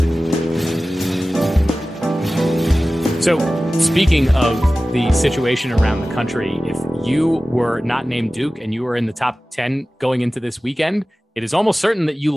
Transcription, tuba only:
Already playing: E2
0.87 F#2
1.56 G2
2.36 E2
3.60 E2
3.73 E3
4.07 E2
4.41 E2
4.76 B1
5.10 E1
5.78 E1

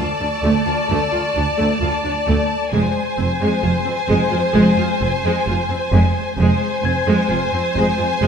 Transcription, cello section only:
0.21 D2
0.44 D2
0.67 D2
0.90 D2
1.14 D2
1.37 D2
1.59 D2
1.83 D2
2.05 D2
2.28 D2
2.72 F2
3.18 F2
3.41 F2
3.63 F2
3.86 F2
4.08 F2
4.32 F2
4.55 F2
4.77 F2
5.00 F2
5.23 F2
5.46 F2
5.69 F2
5.92 F2
6.37 F2
6.83 F2
7.06 F2
7.29 F2
7.52 F2
7.75 F2
7.98 F2
8.21 F2

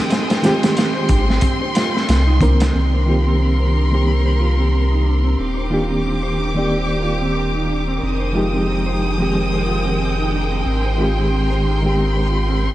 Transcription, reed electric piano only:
0.42 D#3 G#3 C4 G4
2.41 D#3 A#3 C4 A#4
3.06 D#3 A#3 C4
3.10 G4
3.91 D#3 A#3 C4 G4
5.70 D#3 A#3 D4 G4
6.55 D#3 A#3 D5
6.59 G4
8.33 F3 G#3 D#4
8.37 G4
9.18 D#3 F3 G#3
9.22 G4
10.97 D#3 G#3 C4
11.01 G4
11.82 D#3 G#3 C4
11.86 G4

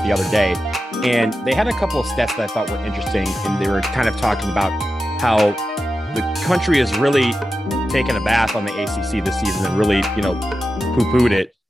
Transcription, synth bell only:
0.16 A#5
0.35 D6
0.93 D#6
1.71 A#5
1.90 C6
2.48 D6
3.26 C6
3.45 D#6
4.03 D6
4.23 C6
4.42 D#6
4.80 G#5
5.00 A#5
5.58 C6
6.35 A#5
6.55 D6
7.13 D#6
7.90 A#5
8.09 C6
8.68 D6
9.45 C6
9.65 D#6
10.23 D6
10.42 C6
10.61 D#6
11.00 G#5
11.19 A#5

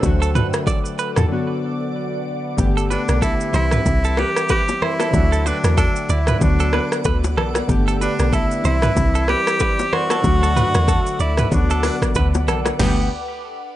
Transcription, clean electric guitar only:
0.22 A4
0.35 B4
0.67 D5
0.99 B4
1.17 A4
2.77 A4
2.90 B4
3.22 A4
3.54 C5
3.73 B4
4.05 A4
4.18 B4
4.50 B4
4.82 C5
5.00 A4
5.32 A4
5.46 B4
5.78 A4
6.10 D5
6.28 B4
6.60 A4
6.74 B4
7.06 B4
7.37 A4
7.88 A4
8.01 B4
8.33 A4
8.65 C5
8.83 B4
9.15 A4
9.28 B4
9.61 B4
9.93 C5
10.11 A4
10.43 A4
10.56 B4
10.88 A4
11.21 D5
11.39 B4
11.71 A4
11.84 B4
12.16 B4
12.48 A4
12.80 G4

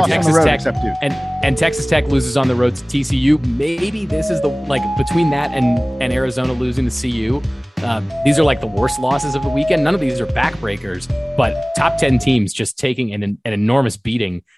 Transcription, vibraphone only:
0.08 G5
0.42 F5
0.75 F#5
1.41 A4
4.10 D#5
4.29 C#5
4.43 F5
4.76 G#5
5.42 G5
5.62 D#5
5.76 C5
8.10 E5
8.30 C#5
8.45 F5
8.77 G#5
9.44 D#5
9.63 D#5
9.77 C5
11.11 D5
11.55 E5
12.00 F5

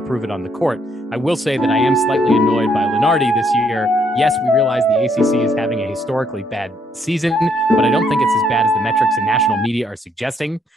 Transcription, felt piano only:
Already playing: E3 A3 C#4 F#4
1.57 C#4 E4
1.78 F#4
2.14 F#4 A4
2.27 E3 A3 D4 F4
2.37 F#4
5.17 E3 B3 D4 E4 A4
7.70 A3 C#4 E4 A4

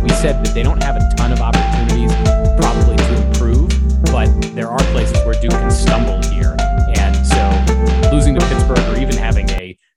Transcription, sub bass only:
Already playing: F1
1.18 A1
2.26 F1
2.81 C2
4.79 A1
5.15 G1
6.96 C2
8.04 G1
8.59 F1

